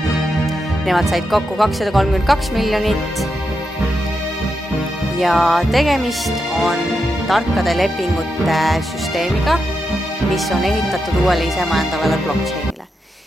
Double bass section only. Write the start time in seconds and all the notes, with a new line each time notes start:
0.04 D#2
0.36 D#2
0.69 D#2
1.01 D#2
1.32 D#2
1.64 D#2
1.95 C2
3.79 C2
5.63 D2
7.47 D#2
9.30 C2
11.13 C2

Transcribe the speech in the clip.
Nemad said kokku kakssada kolmkümmend kaks miljonit ja tegemist on tarkade lepingute süsteemiga, mis on ehitatud uuele isemajandavale blockchain'ile.